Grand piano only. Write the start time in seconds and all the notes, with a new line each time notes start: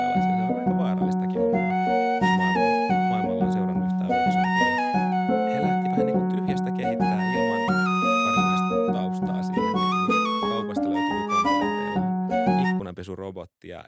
0.15 F#3 F#4 F#5
0.49 B3 B4 D#5
0.66 F#3 F#4 F#5
1.01 F#3 F#4 F#5
1.35 A#3 A#4 C#5
1.53 F#3 F#4 F#5
1.86 A#3 A#4 C#5
2.21 F#3 F#4 F#5
2.55 A#3 A#4 C#5
2.89 F#3 F#4 F#5
3.23 A#3 A#4 C#5
3.40 F#3 F#4 F#5
3.75 F#3 F#4 F#5
4.08 B3 B4 D#5
4.26 F#3 F#4 F#5
4.60 B3 B4 D#5
4.94 F#3 F#4 F#5
5.29 A3 A4 C5
5.62 F#3 F#4 F#5
5.97 A3 A4 C5
6.14 F#3 F#4 F#5
6.48 F#3 F#4 F#5
6.82 A#3 A#4 C#5
7.00 F#3 F#4 F#5
7.34 A#3 A#4 C#5
7.68 F#3 F#4 F#5
8.02 A#3 A#4 C#5
8.36 F#3 F#4 F#5
8.70 A#3 A#4 C#5
8.88 F#3 F#4 F#5
9.22 F#3 F#4 F#5
9.57 A3 A4 B4
9.73 F#3 F#4 F#5
10.08 A3 A4 B4
10.42 G#3 G#4 G#5
10.76 D4 D5 F5
11.11 G#3 G#4 G#5
11.44 D4 D5 F5
11.61 G#3 G#4 G#5
11.95 F#3 F#4 F#5
12.29 A#3 A#4 C#5
12.46 F#3 F#4 F#5